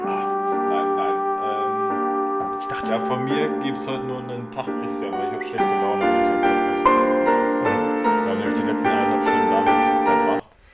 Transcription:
<<
  \new Staff \with { instrumentName = "Trumpet" } { \time 12/8 \key g \minor \tempo 4. = 46 g'1~ g'8 r4. | r1. | }
  \new Staff \with { instrumentName = "Grand piano" } { \time 12/8 \key g \minor << { r1 r4. <fis' fis''>8 | <g' g''>8 <f' f''>8 <g' g''>8 <c'' c'''>8 <bes' bes''>8 <a' a''>8 <bes' bes''>4 <g' g''>8 <a' a''>8 <g' g''>8 <bes' bes''>8 | } \\ { g,8 <bes d' g'>4. <bes d' g'>4 d,8 <bes d' g'>4. <bes d' g'>4 | g,8 <bes d'>8 <bes d'>8 <bes d'>8 <bes d'>8 <bes d'>8 d,8 <bes d'>8 <bes d'>8 <bes d'>8 <bes d'>8 <bes d'>8 | } >> }
>>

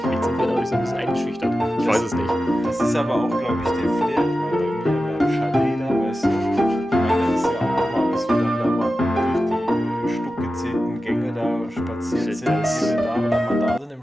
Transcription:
<<
  \new Staff \with { instrumentName = "Honky-tonk piano" } { \time 2/4 \key bes \major \tempo 4 = 87 <c'' c'''>16 <bes' bes''>16 <a' a''>16 <g' g''>16 <f' f''>8 <g' g''>8 | <f' f''>16 <a' a''>8 <bes' bes''>8 <bes' bes''>8 <c'' c'''>16 | <d'' d'''>8. <c'' c'''>8 <bes' bes''>8 <a' a''>16 | <bes' bes''>4. <f' f''>8 |
<g' g''>4 <f' f''>8 <g' g''>8 | <f' f''>16 <a' a''>8 <bes' bes''>8 <bes' bes''>8 <c'' c'''>16 | <d'' d'''>8. <c'' c'''>8 <g' g''>8 <a' a''>16 | <bes' bes''>2~ |
<bes' bes''>4. r8 | f''16 ees''8 d''8 ees''8 f''16 | }
  \new Staff \with { instrumentName = "Honky-tonk piano" } { \time 2/4 \key bes \major <f, a>8 <f a c'>8 c,8 <f a c'>8 | <bes, d'>8 <f bes d'>8 f,8 <f bes d'>8 | <bes, d'>8 <f bes d'>8 f,8 <f bes d'>8 | <d f'>8 <f a'>8 <ees g'>8 d8 |
<c e'>8 <g bes e'>8 g,8 <g bes e'>8 | <f, a>8 <f c' ees'>8 c,8 <f c' ees'>8 | <bes, d'>8 <f bes d'>8 <f, a>8 <f a f'>8 | <bes, d'>8 <f bes d'>8 f,8 <f bes d'>8 |
<bes, d'>8 <f bes d'>8 f,8 <f bes d'>8 | ees8 <g bes ees'>8 bes,8 <g bes ees'>8 | }
>>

